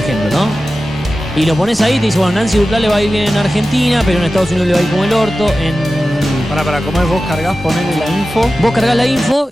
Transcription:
Already playing: fingered electric bass G1, distorted electric guitar G2, lead electric guitar D5
0.31 fingered electric bass D1, distorted electric guitar D2, snare, ride
0.50 snare
0.67 ride
1.04 fingered electric bass D1, distorted electric guitar D2, kick, ride
1.41 fingered electric bass D1, distorted electric guitar D2, ride
1.78 fingered electric bass A1, distorted electric guitar A2, snare, ride
2.15 ride
2.52 fingered electric bass G1, distorted electric guitar G2, kick, ride
2.89 ride
3.26 fingered electric bass D1, distorted electric guitar D2, snare, ride
3.64 ride
4.00 fingered electric bass G1, distorted electric guitar G2, lead electric guitar G4, kick, ride
4.37 fingered electric bass G1, distorted electric guitar G2, lead electric guitar A4, ride
4.56 lead electric guitar C5
4.73 fingered electric bass D2, distorted electric guitar D3, snare, ride
4.93 lead electric guitar D5
5.11 lead electric guitar F5, ride
5.48 fingered electric bass C2, distorted electric guitar C3, lead electric guitar D5, kick, ride
5.85 ride
6.21 fingered electric bass G1, distorted electric guitar G2, snare, ride
6.58 ride
6.95 fingered electric bass G1, distorted electric guitar G2, lead electric guitar C6, kick, ride
7.13 lead electric guitar A5
7.31 fingered electric bass G1, distorted electric guitar G2, lead electric guitar G5, ride
7.68 fingered electric bass D2, distorted electric guitar D3, snare, ride
8.04 lead electric guitar A5, ride
8.24 lead electric guitar G5
8.43 fingered electric bass C2, distorted electric guitar C3, lead electric guitar F5, kick, ride
8.80 lead electric guitar D5, ride
9.15 fingered electric bass D#2, distorted electric guitar D#3, snare, ride

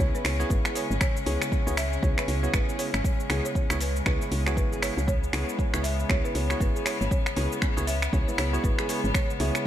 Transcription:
Already playing: string section C#3 G#3 C#4
0.00 fm bass C#2, tine electric piano B3 E4 G#4 C#5, nylon-string guitar C#4, marimba C#5, shaker
0.14 nylon-string guitar E4, marimba B4, shaker
0.25 fm bass C#2, marimba C#5, finger snap, open hi-hat, shaker
0.40 tine electric piano B3 E4 G#4 C#5, nylon-string guitar F#4, shaker
0.50 fm bass G#1, marimba B4, kick, shaker
0.65 nylon-string guitar G#4, finger snap, shaker
0.75 tine electric piano B3 E4 G#4 C#5, marimba C#5, open hi-hat, shaker
0.91 fm bass G#1, nylon-string guitar C#4, shaker
1.01 nylon-string guitar C#4, marimba C#5, finger snap, kick, shaker
1.17 shaker
1.26 fm bass C#2, tine electric piano B3 E4 G#4 C#5, nylon-string guitar G#4, open hi-hat, shaker
1.42 finger snap, shaker
1.52 nylon-string guitar C#4, kick, shaker
1.67 fm bass C#2, tine electric piano B3 E4 G#4 C#5, shaker
1.77 nylon-string guitar C#4, marimba E5, finger snap, open hi-hat, shaker
1.93 shaker
2.03 fm bass C#2, tine electric piano B3 E4 G#4 C#5, nylon-string guitar C#4, marimba C#5, kick, shaker
2.18 nylon-string guitar E4, marimba B4, finger snap, shaker
2.28 fm bass C#2, marimba C#5, open hi-hat, shaker
2.43 tine electric piano B3 E4 G#4 C#5, nylon-string guitar F#4, shaker
2.54 fm bass G#1, marimba B4, finger snap, kick, shaker
2.69 nylon-string guitar G#4, shaker
2.79 tine electric piano B3 E4 G#4 C#5, marimba C#5, open hi-hat, shaker
2.94 fm bass G#1, nylon-string guitar C#4, finger snap, shaker
3.04 nylon-string guitar C#4, kick, shaker
3.20 shaker
3.30 fm bass C#2, tine electric piano B3 E4 G#4 C#5, nylon-string guitar G#4, finger snap, open hi-hat, shaker
3.45 marimba C#5, shaker
3.55 nylon-string guitar C#4, kick, shaker
3.70 fm bass C#2, tine electric piano B3 E4 G#4 C#5, finger snap, shaker
3.81 nylon-string guitar C#4, marimba B4, open hi-hat, shaker
3.96 shaker
4.06 fm bass C#2, tine electric piano B3 E4 G#4 C#5, nylon-string guitar C#4, marimba B4, finger snap, kick, shaker
4.21 nylon-string guitar E4, shaker
4.32 fm bass C#2, open hi-hat, shaker
4.46 tine electric piano B3 E4 G#4 C#5, nylon-string guitar F#4, finger snap, shaker
4.57 fm bass G#1, marimba B4, kick, shaker
4.72 nylon-string guitar G#4, shaker
4.82 tine electric piano B3 E4 G#4 C#5, marimba C#5, finger snap, open hi-hat, shaker
4.97 fm bass C#2, nylon-string guitar C#4, shaker
5.07 string section B3, nylon-string guitar C#4, marimba C#5, kick, shaker
5.24 shaker
5.33 fm bass C#2, tine electric piano B3 E4 G#4 C#5, nylon-string guitar G#4, finger snap, open hi-hat, shaker
5.49 shaker
5.59 nylon-string guitar C#4, kick, shaker
5.74 fm bass C#2, tine electric piano B3 E4 G#4 C#5, finger snap, shaker
5.84 nylon-string guitar C#4, marimba E5, open hi-hat, shaker
6.00 shaker
6.09 fm bass C#2, tine electric piano B3 E4 G#4 C#5, nylon-string guitar C#4, marimba C#5, finger snap, kick, shaker
6.24 nylon-string guitar E4, marimba B4, shaker
6.35 fm bass C#2, marimba C#5, open hi-hat, shaker
6.50 tine electric piano B3 E4 G#4 C#5, nylon-string guitar F#4, finger snap, shaker
6.60 fm bass G#1, marimba B4, kick, shaker
6.75 nylon-string guitar G#4, shaker
6.86 tine electric piano B3 E4 G#4 C#5, marimba C#5, finger snap, open hi-hat, shaker
7.01 fm bass G#1, nylon-string guitar C#4, shaker
7.11 nylon-string guitar C#4, marimba C#5, kick, shaker
7.26 finger snap, shaker
7.37 fm bass C#2, tine electric piano B3 E4 G#4 C#5, nylon-string guitar G#4, open hi-hat, shaker
7.52 shaker
7.62 nylon-string guitar C#4, finger snap, kick, shaker
7.77 fm bass C#2, tine electric piano B3 E4 G#4 C#5, shaker
7.87 nylon-string guitar C#4, marimba E5, open hi-hat, shaker
8.02 finger snap, shaker
8.13 fm bass C#2, tine electric piano B3 E4 G#4 C#5, nylon-string guitar C#4, marimba C#5, kick, shaker
8.28 nylon-string guitar E4, marimba B4, shaker
8.38 fm bass C#2, marimba C#5, finger snap, open hi-hat, shaker
8.53 tine electric piano B3 E4 G#4 C#5, nylon-string guitar F#4, shaker
8.64 fm bass G#1, marimba B4, kick, shaker
8.79 nylon-string guitar G#4, finger snap, shaker
8.89 tine electric piano B3 E4 G#4 C#5, open hi-hat, shaker
9.04 fm bass G#1, nylon-string guitar C#4, shaker
9.14 nylon-string guitar C#4, marimba C#5, finger snap, kick, shaker
9.30 shaker
9.40 fm bass C#2, tine electric piano B3 E4 G#4 C#5, nylon-string guitar G#4, marimba E5, open hi-hat, shaker
9.55 finger snap, shaker

